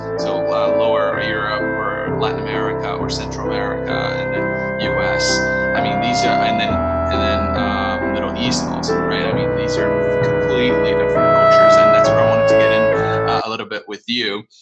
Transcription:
Already playing: grand piano A1 A2 A3 C4 E4, clarinet A4
0.18 grand piano A1 A2, clarinet D5
0.66 grand piano A3 C4 E4
1.12 grand piano C1 C2, clarinet C5
1.60 grand piano A3 C4 E4
2.07 grand piano C1 C2, clarinet A4
2.13 clarinet G4
2.21 clarinet A4
2.53 grand piano A3 C4 E4
3.00 grand piano C1 C2
3.45 grand piano A3 C4 E4, clarinet B4
3.90 grand piano C1 C2, clarinet C5
4.35 grand piano G3 C4 E4
4.81 grand piano C1 C2
5.28 grand piano G3 C4 E4
5.77 grand piano C1 C2, clarinet F5
6.24 grand piano G3 C4 E4
6.68 grand piano E1 E2, clarinet E5
7.13 grand piano G3 C4 E4
7.56 grand piano E1 E2, clarinet C5
8.01 grand piano G3 C4 E4
8.45 grand piano E1 E2
8.88 grand piano G3 C4 E4, clarinet A4
9.25 clarinet C#5
9.32 grand piano B0 B1, clarinet B4
9.77 grand piano G#3 D4 E4
10.21 grand piano B0 B1
10.69 grand piano G#3 D4 E4
11.16 grand piano B0 B1, clarinet E5
11.61 grand piano G#3 D4 E4
12.04 grand piano A1 A2, clarinet C#5
12.50 grand piano A3 C#4 E4
12.93 grand piano A1 A2, clarinet A4
13.39 grand piano A3

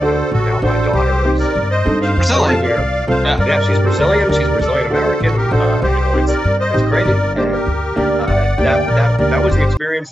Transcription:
Already playing: upright bass D2
0.02 upright piano D4 F#4 A4, accordion A4 C5
0.31 upright bass A1, accordion F#4 A4
0.62 upright bass A1, upright piano D4 F#4 C5, accordion A4 C5
0.93 upright bass C2, accordion G4 C5
1.25 upright piano C4 D#4 G4
1.39 accordion A#4 D5
1.55 upright bass G2
1.70 accordion C5 D#5
1.85 upright bass G2, upright piano C4 D#4 A4
2.01 accordion C5 F5
2.17 upright bass F2
2.31 accordion D#5 G5
2.46 upright piano C4 F4 A4, accordion F5 A5
2.62 accordion D5 F5
2.77 upright bass C2
3.07 upright bass C2, upright piano C4 F4 A4, accordion C5 F5
3.24 accordion C5 D#5
3.38 upright bass G2, accordion A#4 D5
3.68 upright piano D4 G4 A#4
3.85 accordion A4 C5
3.98 upright bass D2, accordion A#4 D5
4.29 upright bass D2, upright piano D4 G4 A#4, accordion A#4 D5
4.59 upright bass D2, accordion A4 D5
4.90 upright piano D4 F#4 A4, accordion A4 C5
5.20 upright bass A1, accordion F#4 A4
5.37 accordion G4 A#4
5.51 upright bass A1, upright piano D4 F#4 A4, accordion A4 C5
5.82 upright bass C2, accordion G4 C5
6.13 upright piano C4 D#4 G4
6.28 accordion A#4 D5
6.44 upright bass G2
6.60 accordion C5 D#5
6.74 upright bass A1, upright piano C4 D#4 G4
6.91 accordion A#4 D5
7.05 upright bass G1
7.35 upright piano A#3 D4 G4, accordion G4 C5
7.52 accordion G4 A#4
7.66 upright bass D2
7.96 upright bass D2, upright piano A#3 D4 G4, accordion A#4 D5
8.26 upright bass G1, accordion D5 F#5
8.57 upright bass D2, upright piano A#3 D4 G4, accordion D5 G5
8.87 upright bass A#1, accordion A#4 D5
9.18 upright bass D2, upright piano A#3 D4 G4, accordion A#4 D5
9.49 upright bass G1, accordion G4 C5

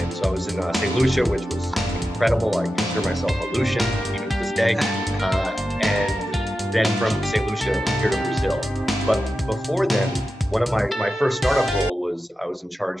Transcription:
Already playing: analog synth pad F3 C4 D4 A4
0.11 closed hi-hat
0.24 analog synth bass F2, kick, closed hi-hat
0.36 closed hi-hat
0.49 analog synth bass F2, closed hi-hat
0.62 closed hi-hat
0.75 analog synth bass F2, snare, closed hi-hat
0.87 closed hi-hat
1.00 analog synth bass F1, closed hi-hat
1.13 closed hi-hat
1.25 analog synth bass F1, kick, closed hi-hat
1.38 closed hi-hat
1.51 analog synth bass F1, closed hi-hat
1.64 closed hi-hat
1.76 analog synth bass F1, snare, closed hi-hat, mid tom
1.89 closed hi-hat
2.02 analog synth bass F1, kick, closed hi-hat
2.15 closed hi-hat, mid tom
2.27 analog synth bass F2, kick, closed hi-hat
2.40 closed hi-hat
2.53 analog synth bass F2, closed hi-hat
2.65 closed hi-hat
2.78 analog synth bass F2, snare, closed hi-hat
2.91 closed hi-hat
3.03 analog synth bass F1, closed hi-hat
3.16 closed hi-hat
3.29 analog synth bass G1, analog synth pad A#3 G4, lead electric guitar C5, kick, closed hi-hat
3.42 closed hi-hat
3.54 analog synth bass G1, closed hi-hat
3.67 closed hi-hat
3.79 analog synth bass G1, lead electric guitar A#4, snare, closed hi-hat, mid tom
3.92 closed hi-hat
4.05 analog synth bass G1, closed hi-hat
4.18 closed hi-hat
4.30 analog synth bass G2, lead electric guitar G4, kick, closed hi-hat
4.43 closed hi-hat
4.56 analog synth bass G2, closed hi-hat
4.69 closed hi-hat
4.81 analog synth bass G2, lead electric guitar A4, snare, closed hi-hat
4.94 closed hi-hat
5.07 analog synth bass G1, closed hi-hat
5.20 lead electric guitar A#4, closed hi-hat
5.32 analog synth bass G1, lead electric guitar C5, analog synth pad A5, kick, closed hi-hat
5.45 closed hi-hat
5.58 analog synth bass G1, closed hi-hat
5.70 closed hi-hat
5.83 analog synth bass G1, lead electric guitar A#4, snare, closed hi-hat, mid tom
5.96 closed hi-hat
6.08 analog synth bass G1, kick, closed hi-hat
6.21 lead electric guitar A4, closed hi-hat
6.34 analog synth bass G2, lead electric guitar F4, kick, closed hi-hat
6.47 closed hi-hat
6.59 analog synth bass G2, closed hi-hat
6.72 closed hi-hat
6.85 analog synth bass G2, lead electric guitar F4, snare, closed hi-hat
6.98 closed hi-hat
7.10 analog synth bass G1, closed hi-hat
7.23 lead electric guitar G4, closed hi-hat
7.36 analog synth bass C2, analog synth pad C3 C4 D#4 G4, kick, closed hi-hat
7.48 closed hi-hat
7.61 analog synth bass C2, lead electric guitar A4, closed hi-hat
7.74 closed hi-hat
7.87 analog synth bass C2, lead electric guitar A4, snare, closed hi-hat, mid tom
7.99 closed hi-hat
8.12 analog synth bass C2, lead electric guitar G4, closed hi-hat
8.25 closed hi-hat
8.37 analog synth bass G1, kick, closed hi-hat
8.50 closed hi-hat
8.63 analog synth bass G1, closed hi-hat
8.76 closed hi-hat
8.88 analog synth bass G1, snare, closed hi-hat
9.01 closed hi-hat
9.13 analog synth bass C2, closed hi-hat
9.26 closed hi-hat
9.39 analog synth bass C2, kick, closed hi-hat
9.52 closed hi-hat
9.64 analog synth bass C2, closed hi-hat
9.77 closed hi-hat
9.90 analog synth bass C2, snare, closed hi-hat, mid tom
10.03 closed hi-hat
10.15 analog synth bass C2, kick, closed hi-hat
10.28 closed hi-hat
10.41 analog synth bass G1, kick, closed hi-hat
10.54 closed hi-hat
10.66 analog synth bass C2, closed hi-hat
10.79 closed hi-hat
10.92 lead electric guitar A4
11.42 analog synth bass G1, analog synth pad G3 A#3 D4 F4, lead electric guitar G4, string machine G5, kick, closed hi-hat, crash
11.68 analog synth bass G1, lead electric guitar F4, string machine F5, closed hi-hat
11.81 closed hi-hat

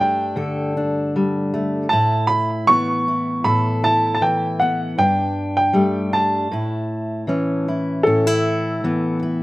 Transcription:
Already playing: steel-string acoustic guitar G2 G3 A3 D4 A4
0.00 upright piano G5
0.36 steel-string acoustic guitar D3 A4
0.77 steel-string acoustic guitar D4
1.16 steel-string acoustic guitar G3
1.54 steel-string acoustic guitar A3
1.89 steel-string acoustic guitar A2 E4, upright piano A5
2.27 upright piano B5
2.67 steel-string acoustic guitar E3 B3, upright piano C#6
3.08 steel-string acoustic guitar E4
3.44 steel-string acoustic guitar A2 A4, upright piano B5
3.83 steel-string acoustic guitar E4, upright piano A5
4.15 upright piano A5
4.21 steel-string acoustic guitar E3, upright piano G5
4.60 steel-string acoustic guitar B3, upright piano F#5
4.98 steel-string acoustic guitar G2 D4, upright piano G5
5.57 upright piano G5
5.73 steel-string acoustic guitar G3 A3
6.13 steel-string acoustic guitar D4, upright piano A5
6.51 steel-string acoustic guitar A2 E4
7.27 steel-string acoustic guitar E3 C#4
7.68 steel-string acoustic guitar E4
8.03 steel-string acoustic guitar A2 C#4, upright piano A4
8.27 steel-string acoustic guitar E4
8.84 steel-string acoustic guitar E3 B3
9.23 steel-string acoustic guitar E4

